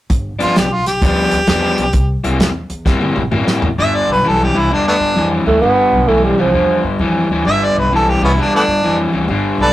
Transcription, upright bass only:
0.10 G1
0.40 G1
0.56 B1
0.86 B1
1.01 D2
1.32 D2
1.48 E2
1.78 B1
1.93 C2
2.23 C2
2.39 E2
2.70 E2
2.86 G2
3.17 G2
3.32 A2
3.62 A1
3.78 G1
4.09 B1
4.25 B1
4.54 C2
4.70 E2
5.00 G2
5.16 F2
5.46 D2
5.63 G1
5.92 B1
6.08 B1
6.38 C2
6.53 E2
6.84 G2
6.99 F2
7.29 D2
7.45 G1
7.75 B1
7.91 B1
8.21 C2
8.37 E2
8.68 G2
8.84 F2
9.12 D2
9.28 G1
9.58 B1

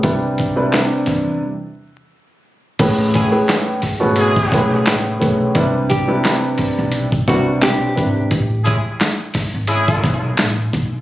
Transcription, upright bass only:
0.04 C2
1.08 E2
2.80 A1
4.03 G#1
4.52 B1
4.87 A1
5.22 B1
5.56 C2
6.78 B1
7.28 C2
7.63 B1
7.98 G#1
8.31 A1
9.54 G#1
10.04 B1
10.39 A1
10.74 B1

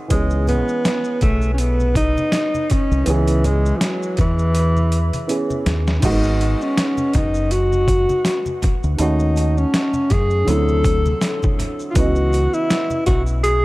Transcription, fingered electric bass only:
0.11 C#2
1.23 B1
2.91 C2
3.07 C#2
4.19 E2
5.66 D#2
6.03 G#1
7.15 F#1
8.84 D2
8.99 D#2
10.12 F#2
10.48 D2
11.96 C#2
13.08 B1

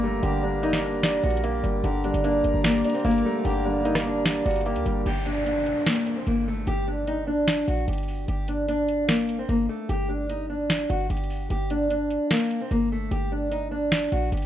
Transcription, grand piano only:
Already playing: D3 G3 A#3 D4 D5
0.03 G3
0.22 D3
0.43 G3
0.63 A#3
1.04 D5
1.24 D4
1.44 A#3
1.63 G3
1.84 D3
2.04 G3
2.24 A#3
2.64 D5
2.85 D4
3.05 A#3
3.25 G3
3.45 D3
3.65 G3
3.85 A#3
4.25 D5
4.46 D4
4.66 A#3
4.85 G3

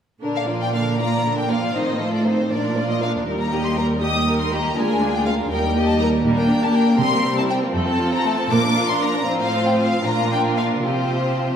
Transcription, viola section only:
0.22 D3 D4
0.48 F3 A#3
0.74 D3 D4
0.99 F3 A#3
1.25 D3 D4
1.50 F3 A#3
1.75 D#3 C4
2.00 F3 A3
2.26 D#3 C4
2.51 F3 D4
2.77 A#3 F4
3.02 F3 D4
3.27 G3 D#4
3.51 A#3 G4
3.76 G3 D#4
4.02 A#3 G4
4.27 G3 D#4
4.51 A#3 G4
4.75 G#3 F4
5.00 A#3 D4
5.24 G#3 F4
5.50 G3 D#4
5.74 A#3 G4
5.99 G3 D#4
6.24 A#3 D4
6.99 G3 C4
7.74 F3
8.50 D4
9.25 F3 C4
10.04 F3 D4
10.85 F3 C4

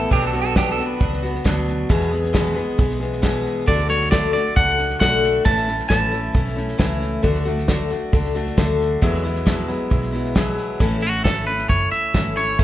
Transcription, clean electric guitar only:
3.68 D5
3.90 C#5
4.11 D5
4.33 D5
4.56 F#5
5.00 F#5
5.45 A5
5.89 A5
11.03 F#4
11.24 A4
11.47 B4
11.69 C#5
11.92 E5
12.37 C#5

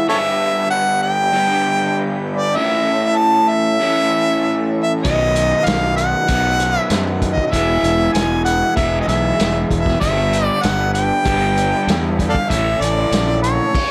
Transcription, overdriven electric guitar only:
0.08 G2 D3 G3 B3 D4
1.33 G2 D3 G3 B3 D4
2.56 A2 E3 A3 C#4 E4
3.79 A2 E3 A3 C#4 E4
5.03 B2 D#3 F#3 B3 D#4
6.28 B2 D#3 F#3 B3 D#4
7.51 E3 G#3 B3 E4
8.76 E3 G#3 B3 E4
10.00 G2 D3 G3 B3 D4
11.24 G2 D3 G3 B3 D4
12.49 A2 E3 A3 C#4 E4

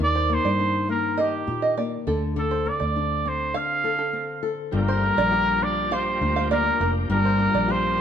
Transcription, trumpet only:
0.04 D5
0.33 C5
0.90 A#4
1.20 G4
2.39 A4
2.68 D5
3.28 C5
3.57 F5
4.74 A#4
5.63 D5
5.93 C5
6.51 A#4
7.12 A#4
7.71 C5

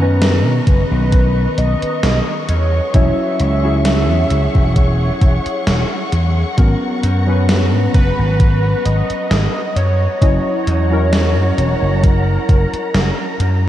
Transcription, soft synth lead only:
0.67 B4
1.58 D#5
2.49 C#5
2.94 E5
4.76 C#5
7.94 B4
8.85 D#5
9.76 C#5
10.22 C#5
12.03 A#4

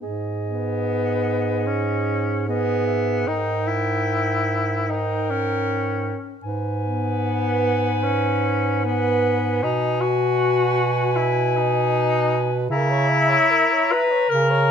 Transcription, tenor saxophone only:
0.46 B3
1.67 C#4
2.49 B3
3.28 D#4
3.67 E4
4.90 D#4
5.30 C#4
6.84 B3
8.04 C#4
8.85 B3
9.63 D#4
10.01 F#4
11.16 E4
11.56 D#4
12.70 E4
13.91 B4
14.29 A#4

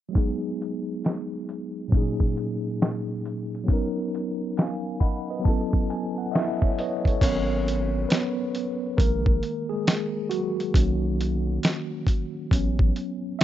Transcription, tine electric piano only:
0.09 F#3 G#3
0.13 B3 D#4
0.18 G#4
1.88 A#2 F#3 A#3
1.93 C#4 D#4 G#4
3.64 F#3 B3
3.68 C#4 D#4
3.73 A#4
4.58 F5 G#5
5.00 D#5 F#5 B5
5.30 B4 D#5
5.39 F#3 B3
5.44 C#4 E4 A5
5.49 A4
5.90 G#5
6.18 F#5
6.32 E4 D#5 E5 F#5
6.62 C#5 E5
6.79 B4 C#5 D#5
7.07 A4 C#5
7.21 F#3 B3 C#4 A#4 C#5
8.09 B3 B4
8.97 D#3 G#3 A#3 A#4
9.69 G#3 G#4
10.30 F#3 F#4
10.74 D#3 A#3 C#4
12.51 F#3 B3 C#4
13.39 E5

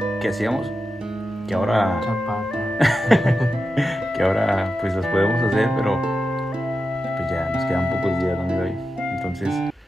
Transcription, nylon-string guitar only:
Already playing: G#2
0.01 B4
0.51 E4
1.01 G#3
1.52 A2
2.02 C5
2.53 E4
3.03 E3
3.53 C4
4.02 C5
4.52 E4
5.03 E3
5.52 C3
6.03 A4
6.54 E4
7.04 C4
7.54 C3
8.03 A4
8.49 E4
8.98 C4
9.45 D3

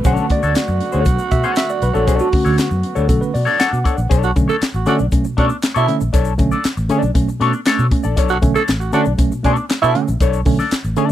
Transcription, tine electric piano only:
0.04 D3 A3 C#4 F#5
0.32 D5
1.31 E5
1.44 F#5
1.57 E5
1.70 D5
1.83 B4
1.96 A4
2.21 F#4
2.33 D3 A3 C#4
3.09 D3 A3 C#4 A4
3.21 B4
3.34 D5
3.60 F#5
4.11 B2
4.36 D3 A3 C#4
4.49 A3 C#4
4.86 D3 A3 C#4
5.12 A3 C#4
5.25 B2
5.38 A3 C#4
5.63 A3 C#4
5.76 B2
5.88 D3 A3 C#4
6.14 B2
6.38 D3 A3 C#4
6.52 A3 C#4
6.89 D3 A3 C#4
7.14 A3 C#4
7.27 B2
7.40 A3 C#4
7.66 A3 C#4
7.79 B2
7.91 A3 C#4
8.16 B2
8.41 D3 A3 C#4
8.55 A3 C#4
8.93 D3 A3 C#4
9.18 A3 C#4
9.31 B2
9.43 A3 C#4
9.69 A3 C#4
9.82 B2
9.95 D3 A3 C#4
10.21 B2
10.46 D3 A3 C#4
10.59 A3 C#4
10.96 D3 A3 C#4

